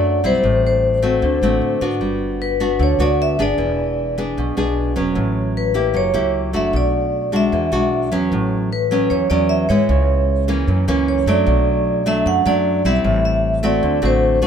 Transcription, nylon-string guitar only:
Already playing: F#2 A3 D4 F#4
0.24 G3 C4 E4
0.44 A2
1.02 A3 C4 F#4
1.22 D3
1.43 A3 C4 F#4
1.81 B3 D4 F#4
2.01 G3
2.60 B3 D4 F#4
2.80 D3
3.00 B3 D4 F#4
3.39 B3 D4 G#4
3.58 E3
4.18 B3 D4 G#4
4.38 B2
4.57 B3 D4 G#4
4.96 F#3 B3 C#4
5.15 A2
5.74 A#3 E4 G4
5.94 F#3
6.14 A#3 E4 G4
6.53 A3 D4 F#4
6.73 B2
7.32 G#3 D4 F#4
7.53 E3
7.72 G#3 D4 F#4
8.12 F#3 B3 C#4
8.33 A2
8.91 F#3 B3 C#4
9.11 E3
9.30 F#3 B3 C#4
9.69 G#3 B3 E4
9.89 C#3
10.48 E3 A#3 C#4
10.68 F#2
10.88 E3 A#3 C#4
11.27 F#3 A3 D4
11.46 B2
12.06 F#3 A3 D4
12.26 F#2
12.46 F#3 A3 D4
12.85 G3 C4 E4
13.04 A2
13.63 A3 C4 F#4
13.83 D3
14.02 A3 C4 F#4
14.42 B3 D4 F#4

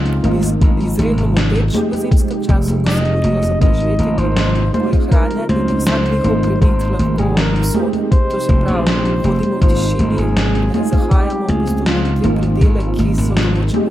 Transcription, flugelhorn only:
Already playing: F4
2.87 D#5
3.62 D#5
4.18 C5
4.74 C5
5.12 A#4
5.49 C5
5.87 C5
6.62 C5
7.18 G#4
7.37 A#4
8.12 C5
8.88 C5
9.62 C5
10.19 G#4
10.75 G#4
11.12 G4
11.49 G#4
11.87 F4

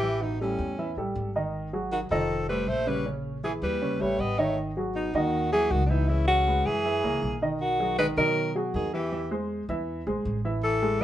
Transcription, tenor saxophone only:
Already playing: E3
0.22 B2
0.41 A2
1.92 D#3
2.11 F3
2.49 G3
2.68 A3
2.88 G3
3.44 E3
3.63 G3
4.00 A3
4.19 B3
4.38 A3
4.95 B2
5.14 D#3
5.52 E3
5.71 D#3
5.86 A#2
5.91 B2
6.09 C#3
6.28 C#3
6.66 E3
7.61 D#3
7.99 G#3
8.18 F#3
8.75 D#3
8.94 E3
10.64 E3

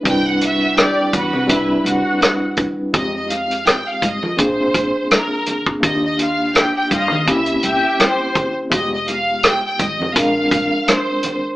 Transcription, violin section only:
0.09 G5
0.28 F#5
0.45 E5
0.81 D5
1.17 B4
2.96 D#5
3.15 D#5
3.30 F5
3.67 G5
3.89 F5
4.05 D#5
4.40 C5
5.13 A#4
5.85 D#5
6.05 D#5
6.21 F5
6.57 G5
6.76 G5
6.94 D#5
7.31 E5
8.04 C5
8.75 D#5
8.94 D#5
9.10 F5
9.46 G5
9.66 G5
9.83 D#5
10.20 F5
10.90 C5

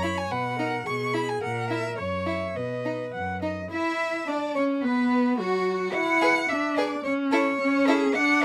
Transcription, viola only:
Already playing: C#5
0.31 B4
0.59 A#4
0.87 G#4
1.42 A#4
1.98 C#5
2.26 E5
2.56 D#5
3.14 F#5
3.43 D#5
3.71 E4
4.28 D4
4.55 C#4
4.84 B3
5.40 F#3
5.94 E4
6.50 D4
7.04 C#4
7.61 C#4
8.16 D4

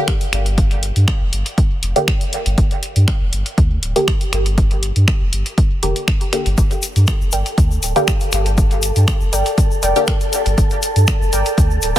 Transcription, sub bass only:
0.33 G1
0.96 G2
1.21 F1
1.33 G1
1.83 F1
2.46 G1
2.58 G1
2.96 G2
3.21 F1
3.33 G1
3.58 D2
3.83 D1
4.33 G1
4.96 G2
5.21 F1
5.33 G1
5.83 F1
6.46 G1
6.58 G1
6.96 G2
7.21 F1
7.33 G1
7.58 D2
7.83 D1
8.33 G1
8.96 G2
9.21 F1
9.33 G1
9.83 F1
10.46 G1
10.58 G1
10.96 G2
11.21 F1
11.33 G1
11.58 D2
11.83 D1

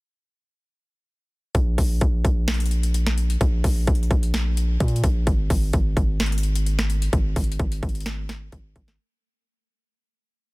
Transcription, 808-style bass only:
1.55 A#1
1.78 A#1
2.01 A#1
2.25 A#1
3.41 A#1
3.64 A#1
3.87 A#1
4.11 A#1
4.80 A#2
5.04 A#1
5.27 G#1
5.50 G#1
5.74 G#1
5.97 G#1
7.13 G#1
7.36 G#1
7.60 G#1
7.83 G#1
8.52 G#1
8.76 G#1

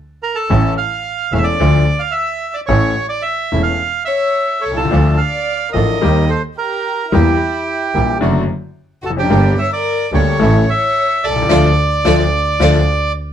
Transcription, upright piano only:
0.50 A1 A2 E3 A3 C#4 A4
1.33 E1 E2 E3 A3 C#4 A4
1.60 D2 D3 F3 A3 D4 A4
2.68 A1 A2 E3 A3 C#4 A4
3.52 E1 E2 E3 A3 C#4 A4
4.71 B1
4.77 C2
4.85 C#2
4.91 D2 D3 F3 A3 D4 A4
5.74 A1 A2 F3 A3 D4 A4
6.01 D#2 D#3 G3 A#3 G4
7.12 E2 E3 G3 A#3 G4
7.95 A#1 A#2 E3 G3 A#3 G4
8.21 F#2 D3 F#3 A3 F#4
9.10 E2
9.17 F2
9.24 F#2
9.30 G1 G2 D3 G3 A#3 G4
10.13 D2 D3 G3 A#3 G4
10.39 A1 A2 E3 A3 C#4 A4
11.29 B1
11.36 C2
11.42 C#2
11.49 D3 F3 A3
12.04 D3 F3 A3
12.60 D3 F3 A3

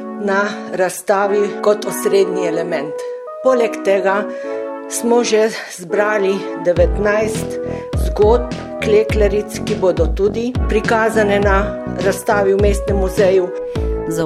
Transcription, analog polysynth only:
Already playing: A3 C#4 F#4
1.23 A3 C#4 F#4
1.81 B3 D#4 F#4
3.56 B3 D#4 F#4
4.43 C#4 E4 A4
5.89 C#4 E4 A4
6.76 B3 E4 G4
8.22 B3 E4 G4
9.10 A3 C#4 F#4
10.55 A3 C#4 F#4
11.13 B3 D#4 F#4
12.88 B3 D#4 G#4
13.76 C#4 E4 A4

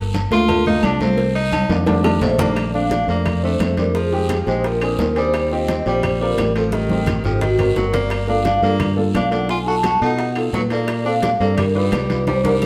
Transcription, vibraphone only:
2.22 C5
2.40 D5
2.74 F5
2.91 F5
3.09 D5
3.43 C5
3.79 A#4
3.95 G#4
4.47 C5
4.66 A#4
5.00 A#4
5.16 C5
5.70 D#5
5.86 C5
6.22 A#4
6.57 A4
6.74 G4
7.26 A4
7.43 F#4
7.76 A#4
7.94 D5
8.28 F5
8.46 F5
8.64 D5
9.15 F5
9.49 G#5
9.66 A5
9.85 A5
10.03 F#5
10.54 B4
10.72 D5
11.07 F5
11.24 F5
11.41 D5
11.58 A#4
12.28 C5
12.45 A#4

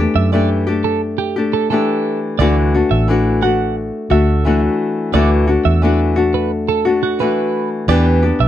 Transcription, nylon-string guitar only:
Already playing: G4
0.00 A3 D4
0.32 E3 A3 D4 G4
0.67 A3 D4 G4
1.36 A3 D4 G4
1.71 E3 A3 D4 G4
2.39 D3 E3 A3 D4 F#4
2.74 A3 D4 F#4
3.08 E3 A3 D4 F#4
3.42 A3 D4 F#4
4.10 A3 D4 F#4
4.45 E3 A3 D4 F#4
5.13 D3 E3 A3 D4 F#4
5.47 A3 D4 F#4
5.82 E3 A3 D4 F#4
6.16 A3 D4 F#4
6.85 A3 D4 F#4
7.19 E3 A3 D4 F#4
7.88 E3 B3 D4 G4
8.23 B3 D4 G4

